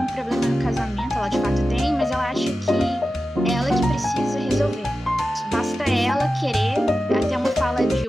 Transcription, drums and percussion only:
0.08 ride soft
0.30 snare soft
0.42 hi-hat pedal medium
0.42 ride medium
0.64 kick soft
0.77 ride medium
1.10 ride soft
1.32 snare soft
1.44 ride soft
1.78 hi-hat pedal medium
1.78 ride soft
2.12 ride soft
2.46 hi-hat pedal medium
2.46 ride medium
2.68 ride soft
2.81 ride soft
3.15 ride soft
3.49 ride medium
3.60 snare soft
3.71 snare soft
3.82 hi-hat pedal medium
3.82 ride medium
4.16 ride medium
4.51 hi-hat pedal medium
4.51 ride medium
4.73 ride soft
4.85 ride soft
5.18 ride medium
5.51 hi-hat pedal soft
5.51 ride medium
5.74 ride soft
5.86 hi-hat pedal medium
5.86 ride medium
6.20 ride soft
6.53 hi-hat pedal medium
6.53 ride medium
6.75 ride soft
6.88 ride soft
7.22 ride medium
7.44 snare soft
7.56 hi-hat pedal medium
7.56 ride medium
7.77 ride soft
7.90 hi-hat pedal soft
7.90 ride soft

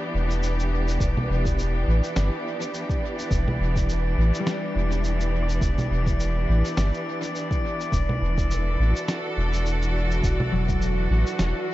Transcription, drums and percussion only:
0.30 shaker soft
0.43 shaker medium
0.59 shaker soft
0.88 shaker soft
1.00 kick loud
1.00 shaker medium
1.17 low conga medium
1.45 kick loud
1.45 shaker soft
1.59 shaker soft
2.04 shaker soft
2.16 snare medium
2.16 shaker medium
2.61 shaker soft
2.74 shaker soft
2.89 kick loud
2.89 shaker soft
3.19 shaker soft
3.31 kick loud
3.31 shaker medium
3.48 low conga medium
3.76 kick loud
3.76 shaker soft
3.89 shaker soft
4.34 shaker soft
4.47 snare loud
4.47 shaker medium
4.91 shaker soft
5.04 shaker soft
5.20 shaker soft
5.49 shaker soft
5.61 kick loud
5.61 shaker soft
5.78 low conga medium
5.78 shaker soft
6.07 kick loud
6.07 shaker soft
6.20 shaker soft
6.65 shaker soft
6.77 snare medium
6.77 shaker medium
6.94 shaker soft
7.23 shaker soft
7.35 shaker soft
7.51 kick loud
7.51 shaker soft
7.81 shaker soft
7.92 kick loud
7.92 shaker soft
8.09 low conga medium
8.38 kick loud
8.38 shaker soft
8.51 shaker soft
8.96 shaker soft
9.08 snare medium
9.08 shaker soft
9.53 shaker soft
9.66 shaker soft
9.82 shaker soft
10.11 shaker soft
10.23 kick loud
10.23 shaker medium
10.40 low conga medium
10.69 kick loud
10.69 shaker soft
10.82 shaker soft
11.27 shaker soft
11.39 snare medium
11.39 shaker soft

